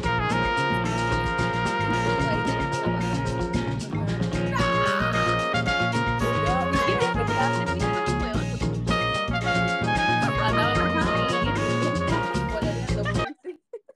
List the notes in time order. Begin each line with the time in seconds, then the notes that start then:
0.03 A#1 A#4, muted clean electric guitar stroke, kick, closed hi-hat, high conga, low conga, claves, shekere
0.08 F3
0.18 D#3 G#4, kick
0.30 A#1 D#3 F3 G#3 C#4 F4 G#4 A#4 C5, closed hi-hat, high conga, shekere
0.35 F3
0.43 kick, closed hi-hat, claves, shekere
0.57 C#3 C#4 F4 G#4 C5, muted fingered electric bass stroke, closed hi-hat, high conga, shekere
0.70 A#1 G#3 C#4, high conga
0.84 D#3 F3 G#3 C#4 A#4, open hi-hat, high conga, claves, shekere
0.90 F3
0.98 G#3 C#4, shekere
1.10 D#3 C#4 F4 G#4 C5, kick, closed hi-hat, high conga, shekere
1.24 kick, closed hi-hat, low conga, shekere
1.38 A#1 F3 G#3 C#4, kick, snare, closed hi-hat, claves, shekere
1.53 A#1, snare, closed hi-hat, shekere
1.65 G3, snare, closed hi-hat, high conga, shekere
1.79 G#1, closed hi-hat, claves
1.90 A#1 F3 G#3 C#4, open hi-hat, high conga, shekere
2.05 C#4 F4 G#4 C#5, snare, closed hi-hat
2.18 A#1 C#3, kick, closed hi-hat, high conga, low conga, claves, shekere
2.31 D#3, kick, closed hi-hat, high conga
2.45 A#1 F3 G#3 C#4 F4 G#4 D#5, closed hi-hat, high conga, shekere
2.59 C#3, kick, snare, closed hi-hat, claves, shekere
2.72 C#4 F4 G#4 C5, muted fingered electric bass stroke, closed hi-hat, shekere
2.85 A#1 F3 G#3 C#4, high conga
2.98 F3 C#4, open hi-hat, high conga, claves, shekere
3.13 C#3 G#3 C#4, closed hi-hat, low conga, shekere
3.24 C#4 F4 G#4 C5, kick, closed hi-hat, high conga, shekere
3.39 F3, kick, closed hi-hat, low conga, shekere
3.54 A#1 F3 G#3 C#4, kick, snare, closed hi-hat, high conga, claves, shekere
3.62 high conga
3.66 A#1 C#3, snare, shekere
3.80 closed hi-hat, high conga, shekere
3.90 G#1 D#3, low conga
3.95 low conga, claves
4.06 A#1 F3 G#3, snare, low conga, shekere
4.17 F3 C#4 F4 G#4, low conga
4.21 C5, snare, low conga
4.32 A#1 D#3 F3 G#3 C#4 F4 G#4 C5, kick, closed hi-hat, high conga, low conga, claves, shekere
4.46 closed hi-hat
4.59 F3 G#3 C#4 F4 G#4 A#4 C#5, kick, snare, closed hi-hat, high conga, shekere
4.63 G#3, muted clean electric guitar stroke
4.72 A#1 G#3 C#4, snare, closed hi-hat, claves, shekere
4.85 G3, closed hi-hat, high conga, shekere
4.99 A#1 A#3 D#5, kick, snare, closed hi-hat, high conga
5.13 F3 G#3 A#3 C#4 G#4 C5 D#5, open hi-hat, high conga, claves, shekere
5.26 A#1 F3 C#4 F4 G#4 C5, closed hi-hat, shekere
5.39 closed hi-hat, high conga, shekere
5.53 A#2 G3 C#4 F5, low conga, shekere
5.66 F3 C#4 F5, muted fingered electric bass stroke, kick, snare, closed hi-hat, claves, shekere
5.70 G#3 C#4
5.79 A#2 F3, snare, closed hi-hat, shekere
5.92 C#3 F3 A#4, closed hi-hat, high conga, shekere
6.06 A#2, kick, snare, claves
6.19 F3 G#3 C#4 C#5, kick, snare, closed hi-hat, high conga, shekere
6.33 G#1 D#3 C#4, snare, closed hi-hat
6.37 G#3
6.46 F2 F3 C#4 F4 G#4 C5, kick, closed hi-hat, high conga, low conga, claves, shekere
6.60 closed hi-hat
6.72 F3 G#3 C#4 F4 G#4 C5 C#5, kick, snare, closed hi-hat, high conga, shekere
6.76 C#4
6.87 A#1 G3 G#3 C#4, snare, closed hi-hat, claves, shekere
7.00 F3 A#4, muted fingered electric bass stroke, snare, closed hi-hat, high conga, shekere
7.14 G#1 D#3 G#4, kick, closed hi-hat, high conga
7.27 D#3 F3 G#3 C#4 G#4 A#4 C5, open hi-hat, high conga, claves, shekere
7.40 A#2 C#4 F4 G#4 C#5, shekere
7.53 F3, closed hi-hat, high conga, shekere
7.66 F2 F3 A#4, closed hi-hat, low conga, shekere
7.80 A#1 C#3 F3 G3 G#3 C#4 G#4, kick, snare, closed hi-hat, claves, shekere
7.93 snare, closed hi-hat, shekere
8.06 C#2 F3, closed hi-hat, high conga, shekere
8.20 kick, snare, closed hi-hat, claves
8.34 A#1 D#3 G#3 C#4, kick, snare, open hi-hat, high conga, shekere
8.60 A#1 D#3 C#4 F4 G#4 A#4, kick, closed hi-hat, high conga, low conga, claves, shekere
8.74 closed hi-hat
8.87 F3 G#3 A#3 C#4 F4 G#4 C5, kick, snare, closed hi-hat, high conga, shekere
8.91 D#5
9.01 A#1 G#3, closed hi-hat, claves, shekere
9.14 G3, closed hi-hat, high conga, shekere
9.28 A#1 C#4, kick, closed hi-hat, high conga
9.33 F5
9.41 F3 G#3 C#4 G#4 D#5, snare, open hi-hat, claves, shekere
9.46 F5
9.54 A#1 F3 C#4 F4 G#4 C5, closed hi-hat, low conga, shekere
9.68 closed hi-hat, high conga, shekere
9.81 A#2 G3 D#4, low conga, shekere
9.87 G#5
9.94 F3 G#3 C#4 D#4, kick, snare, closed hi-hat, claves, shekere
9.99 G#5
10.08 A#2 F3, snare, closed hi-hat, shekere
10.21 C#3 G#3, closed hi-hat, high conga, shekere
10.28 C#5
10.35 A#2, kick, snare, claves
10.48 F3 G#3 A#3, muted clean electric guitar stroke, kick, closed hi-hat, high conga, shekere
10.53 D#5
10.61 G#1 D#3 G#3 C#4, closed hi-hat
10.75 F2 F3 C#4 F4 G#4 C#5, kick, closed hi-hat, high conga, low conga, claves, shekere
10.89 muted clean electric guitar stroke, closed hi-hat, high conga
11.01 F3 G#3 C#4 F4 G#4 C5, kick, snare, closed hi-hat, high conga, shekere
11.05 A#3 D#5
11.14 A#1 G3 G#3 C#4, closed hi-hat, claves, shekere
11.29 F3 G#3, closed hi-hat, high conga, shekere
11.33 C#5
11.42 G#1 A#4, kick, closed hi-hat, high conga
11.47 F3
11.55 D#3 F3 G#3 C#4 G#4 A#4 C#5, open hi-hat, high conga, claves, shekere
11.68 A#2 C#4 F4 G#4 C5, snare, shekere
11.82 F3, snare, closed hi-hat, high conga, shekere
11.95 F2, closed hi-hat, low conga, shekere
11.99 G#3 C#5
12.08 A#1 F3 G3 G#3 C#4 A#4, kick, snare, closed hi-hat, claves, shekere
12.12 F3
12.22 snare, closed hi-hat, shekere
12.34 C#2 F3, closed hi-hat, high conga, shekere
12.49 kick, snare, closed hi-hat, claves
12.61 A#1 D#3 F3 G#3 C#4, kick, snare, open hi-hat, high conga, shekere
12.88 A#1 C#4 F4 G#4 C5, muted clean electric guitar stroke, kick, closed hi-hat, high conga, low conga, claves, shekere
13.03 closed hi-hat
13.14 F3 G#3 A#3 C#4 F4 G#4 C5, kick, snare, closed hi-hat, high conga, shekere
13.18 D#5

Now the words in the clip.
Sí. y me sacó la mía. Y tú ahí atrapada. Yo como, weón. Yo ¿Y qué te fuiste? contar. ¿Te fuiste con un weón o qué chucha? ¿Qué hiciste? andaba con mi pololo de ese tiempo. Pololeando, pues, ¿viste?